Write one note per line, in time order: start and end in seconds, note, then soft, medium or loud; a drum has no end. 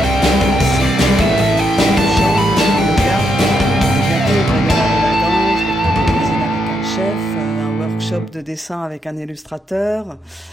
0.00 0.15 C2 medium
0.00 0.79 C3 medium
0.00 0.79 G3 medium
0.00 0.78 C4 loud
0.00 0.81 G5 loud
0.00 open hi-hat medium
0.22 0.35 C2 medium
0.22 snare loud
0.22 open hi-hat medium
0.41 0.54 C2 medium
0.41 kick medium
0.41 open hi-hat soft
0.60 0.86 C2 medium
0.60 kick medium
0.60 open hi-hat medium
0.71 snare soft
0.79 0.97 C3 medium
0.79 0.98 G3 medium
0.79 1.00 C4 medium
0.79 1.21 D5 medium
0.79 open hi-hat medium
0.98 1.13 C2 medium
0.98 1.16 C3 medium
0.98 1.18 G3 medium
0.98 1.19 C4 medium
0.98 snare loud
0.98 open hi-hat medium
1.17 1.32 A1 medium
1.17 2.14 A2 medium
1.17 2.16 E3 medium
1.17 2.16 A3 medium
1.17 1.39 E5 medium
1.17 kick loud
1.17 open hi-hat soft
1.37 1.65 A1 medium
1.37 1.59 E5 medium
1.37 open hi-hat medium
1.57 1.97 G5 loud
1.57 open hi-hat medium
1.77 1.90 A1 medium
1.77 snare loud
1.77 open hi-hat medium
1.97 2.10 A1 medium
1.97 2.38 A5 medium
1.97 kick medium
1.97 open hi-hat medium
2.15 2.30 A1 medium
2.15 2.35 A2 medium
2.15 2.36 E3 medium
2.15 2.34 A3 medium
2.15 kick medium
2.15 open hi-hat medium
2.35 2.50 A1 medium
2.35 2.76 A2 medium
2.35 2.97 E3 medium
2.35 2.75 A3 medium
2.35 2.58 B5 medium
2.35 open hi-hat medium
2.56 2.70 A1 medium
2.56 2.78 A5 loud
2.56 snare loud
2.56 open hi-hat medium
2.77 2.90 A1 medium
2.77 4.26 G5 medium
2.77 open hi-hat soft
2.96 3.11 G1 medium
2.96 4.01 C3 medium
2.96 4.02 G3 medium
2.96 4.01 C4 medium
2.96 kick loud
2.96 open hi-hat medium
3.18 3.32 G1 medium
3.18 open hi-hat medium
3.38 3.53 G1 medium
3.38 snare loud
3.38 open hi-hat medium
3.60 3.74 G1 medium
3.60 kick medium
3.60 open hi-hat medium
3.81 4.10 G1 medium
3.81 kick medium
3.81 open hi-hat medium
4.02 4.22 C3 medium
4.02 4.24 G3 medium
4.02 4.23 C4 medium
4.02 open hi-hat soft
4.24 4.40 G1 medium
4.24 4.68 C3 medium
4.24 4.69 G3 medium
4.24 4.69 C4 medium
4.24 snare medium
4.48 4.62 G#1 medium
4.48 floor tom medium
4.69 8.13 A1 medium
4.69 8.19 A2 medium
4.69 8.21 E3 medium
4.69 8.23 A3 medium
4.69 8.13 A5 medium
4.69 kick medium
4.69 crash medium
5.84 mid tom medium
5.96 floor tom medium
6.08 kick medium